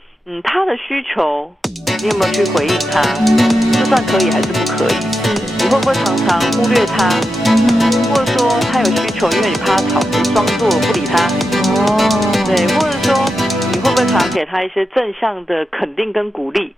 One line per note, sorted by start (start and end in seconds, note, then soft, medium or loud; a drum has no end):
1.64 9.04 A3 medium
1.64 5.33 D4 medium
1.64 5.33 F#4 medium
1.64 3.48 D5 medium
1.64 5.33 F#5 medium
1.64 kick loud
1.64 closed hi-hat medium
1.76 closed hi-hat soft
1.87 1.94 F#3 medium
1.87 1.94 A3 medium
1.87 1.94 D4 medium
1.87 1.94 F#4 medium
1.87 closed hi-hat medium
1.99 closed hi-hat soft
2.11 kick loud
2.11 closed hi-hat medium
2.22 2.29 F#3 medium
2.22 2.29 A3 medium
2.22 2.29 D4 medium
2.22 2.29 F#4 medium
2.22 closed hi-hat soft
2.34 closed hi-hat medium
2.46 closed hi-hat soft
2.57 kick loud
2.57 closed hi-hat medium
2.68 2.75 F#3 medium
2.68 2.75 A3 medium
2.68 2.75 D4 medium
2.68 2.76 A4 medium
2.68 closed hi-hat soft
2.80 closed hi-hat medium
2.92 closed hi-hat soft
3.03 3.10 F#3 medium
3.03 3.10 A3 medium
3.03 3.10 D4 medium
3.03 3.11 F#4 medium
3.03 kick loud
3.03 closed hi-hat medium
3.15 closed hi-hat soft
3.27 closed hi-hat medium
3.38 3.45 F#3 medium
3.38 3.45 A3 medium
3.38 3.45 D4 medium
3.38 3.45 F#4 medium
3.38 closed hi-hat soft
3.50 5.34 E5 medium
3.50 kick loud
3.50 closed hi-hat medium
3.62 closed hi-hat soft
3.73 3.80 F#3 medium
3.73 3.80 A3 medium
3.73 3.80 D4 medium
3.73 3.80 F#4 medium
3.73 closed hi-hat medium
3.85 closed hi-hat soft
3.97 kick loud
3.97 closed hi-hat medium
4.08 4.15 F#3 medium
4.08 4.15 A3 medium
4.08 4.15 D4 medium
4.08 4.15 F#4 medium
4.08 closed hi-hat soft
4.20 closed hi-hat medium
4.32 closed hi-hat soft
4.43 kick loud
4.43 closed hi-hat medium
4.54 4.61 F#3 medium
4.54 4.61 A3 medium
4.54 4.61 D4 medium
4.54 4.62 A4 medium
4.54 closed hi-hat soft
4.67 closed hi-hat medium
4.78 closed hi-hat soft
4.89 4.96 F#3 medium
4.89 4.96 A3 medium
4.89 4.96 D4 medium
4.89 4.97 F#4 loud
4.89 kick loud
4.89 closed hi-hat medium
5.01 closed hi-hat soft
5.13 closed hi-hat medium
5.24 5.31 F#3 medium
5.24 5.31 A3 medium
5.24 5.31 D4 medium
5.24 5.31 F#4 medium
5.24 closed hi-hat soft
5.36 9.05 C#4 medium
5.36 9.05 E4 medium
5.36 10.90 B4 medium
5.36 9.05 E5 medium
5.36 kick loud
5.36 closed hi-hat medium
5.48 closed hi-hat soft
5.59 5.66 A3 medium
5.59 5.66 B3 medium
5.59 5.66 C#4 medium
5.59 5.66 E4 medium
5.59 closed hi-hat medium
5.71 closed hi-hat soft
5.83 kick loud
5.83 closed hi-hat medium
5.94 6.01 A3 medium
5.94 6.01 B3 medium
5.94 6.01 C#4 medium
5.94 6.01 E4 medium
5.94 closed hi-hat soft
6.06 closed hi-hat medium
6.18 closed hi-hat soft
6.29 kick loud
6.29 closed hi-hat medium
6.40 6.47 A3 medium
6.40 6.47 B3 medium
6.40 6.48 C#4 medium
6.40 6.48 F#4 medium
6.40 closed hi-hat soft
6.53 closed hi-hat medium
6.64 closed hi-hat soft
6.75 6.82 A3 medium
6.75 6.82 B3 medium
6.75 6.82 C#4 medium
6.75 6.83 E4 medium
6.75 kick loud
6.75 closed hi-hat medium
6.87 closed hi-hat soft
6.99 closed hi-hat medium
7.10 7.17 A3 medium
7.10 7.17 B3 medium
7.10 7.17 C#4 medium
7.10 7.18 E4 medium
7.10 closed hi-hat soft
7.22 kick loud
7.22 closed hi-hat medium
7.34 closed hi-hat soft
7.45 7.52 A3 medium
7.45 7.52 B3 medium
7.45 7.52 C#4 medium
7.45 7.52 E4 medium
7.45 closed hi-hat medium
7.57 closed hi-hat soft
7.69 kick loud
7.69 closed hi-hat medium
7.80 7.87 A3 medium
7.80 7.87 B3 medium
7.80 7.87 C#4 medium
7.80 7.87 E4 medium
7.80 closed hi-hat soft
7.92 closed hi-hat medium
8.04 closed hi-hat soft
8.15 kick loud
8.15 closed hi-hat medium
8.26 8.33 A3 medium
8.26 8.33 B3 medium
8.26 8.34 C#4 medium
8.26 8.34 F#4 medium
8.26 closed hi-hat soft
8.39 closed hi-hat medium
8.50 closed hi-hat soft
8.61 8.68 A3 medium
8.61 8.68 B3 medium
8.61 8.68 C#4 medium
8.61 8.69 E4 medium
8.61 kick loud
8.61 closed hi-hat medium
8.73 closed hi-hat soft
8.85 closed hi-hat medium
8.96 9.03 A3 medium
8.96 9.03 B3 medium
8.96 9.03 C#4 medium
8.96 9.04 E4 medium
8.96 closed hi-hat soft
9.08 14.36 G3 medium
9.08 12.77 B3 medium
9.08 12.77 D4 medium
9.08 12.77 D5 medium
9.08 kick loud
9.08 closed hi-hat medium
9.20 closed hi-hat soft
9.31 9.38 G3 medium
9.31 9.38 B3 medium
9.31 9.38 D4 medium
9.31 9.38 G4 medium
9.31 closed hi-hat medium
9.43 closed hi-hat soft
9.55 kick loud
9.55 closed hi-hat medium
9.66 9.73 G3 medium
9.66 9.73 B3 medium
9.66 9.73 D4 medium
9.66 9.73 G4 medium
9.66 closed hi-hat soft
9.78 closed hi-hat medium
9.90 closed hi-hat soft
10.01 kick loud
10.01 closed hi-hat medium
10.12 10.19 G3 medium
10.12 10.19 B3 medium
10.12 10.20 D4 medium
10.12 10.20 A4 medium
10.12 closed hi-hat soft
10.25 closed hi-hat medium
10.36 closed hi-hat soft
10.47 10.54 G3 medium
10.47 10.54 B3 medium
10.47 10.54 D4 medium
10.47 10.55 G4 loud
10.47 kick loud
10.47 closed hi-hat medium
10.59 closed hi-hat soft
10.71 closed hi-hat medium
10.82 10.89 G3 medium
10.82 10.89 B3 medium
10.82 10.89 D4 medium
10.82 10.90 G4 medium
10.82 closed hi-hat soft
10.94 12.79 A4 medium
10.94 kick loud
10.94 closed hi-hat medium
11.06 closed hi-hat soft
11.17 11.24 G3 medium
11.17 11.24 B3 medium
11.17 11.24 D4 medium
11.17 11.24 G4 medium
11.17 closed hi-hat medium
11.29 closed hi-hat soft
11.41 kick loud
11.41 closed hi-hat medium
11.52 11.59 G3 medium
11.52 11.59 B3 medium
11.52 11.59 D4 medium
11.52 11.59 G4 medium
11.52 closed hi-hat soft
11.64 closed hi-hat medium
11.76 closed hi-hat soft
11.87 kick loud
11.87 closed hi-hat medium
11.98 12.05 G3 medium
11.98 12.05 B3 medium
11.98 12.06 D4 medium
11.98 12.06 A4 medium
11.98 closed hi-hat soft
12.11 closed hi-hat medium
12.22 closed hi-hat soft
12.33 12.40 G3 medium
12.33 12.40 B3 medium
12.33 12.41 D4 medium
12.33 12.41 G4 medium
12.33 kick loud
12.33 closed hi-hat medium
12.46 closed hi-hat soft
12.57 closed hi-hat medium
12.68 12.75 G3 medium
12.68 12.75 B3 medium
12.68 12.75 D4 medium
12.68 12.76 G4 loud
12.68 closed hi-hat soft
12.80 14.36 B3 medium
12.80 14.36 E4 medium
12.80 14.36 B4 medium
12.80 14.36 E5 medium
12.80 kick loud
12.80 closed hi-hat medium
12.92 closed hi-hat soft
13.03 13.10 G3 medium
13.03 13.10 B3 medium
13.03 13.10 E4 medium
13.03 13.11 G4 medium
13.03 closed hi-hat medium
13.15 closed hi-hat soft
13.27 kick loud
13.27 closed hi-hat medium
13.38 13.45 G3 medium
13.38 13.45 B3 medium
13.38 13.45 E4 medium
13.38 13.45 G4 medium
13.38 closed hi-hat soft
13.50 closed hi-hat medium
13.62 closed hi-hat soft
13.73 kick loud
13.73 closed hi-hat medium
13.85 13.91 G3 medium
13.85 13.92 B3 medium
13.85 13.92 E4 medium
13.85 13.92 A4 medium
13.85 closed hi-hat soft
13.97 closed hi-hat medium
14.08 closed hi-hat soft
14.20 14.26 G3 medium
14.20 14.26 B3 medium
14.20 14.27 E4 medium
14.20 14.27 G4 medium
14.20 kick loud
14.20 closed hi-hat medium
14.32 closed hi-hat soft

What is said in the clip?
嗯，他的需求你有没有去回应他？嗯哼，就算可以还是不可以？是，你会不会常常忽略他，嗯哼，或者说他有需求，因为你怕他吵，你就装作不理他？哦，对，，或者说你会不会常常给他一些正向的肯定跟鼓励？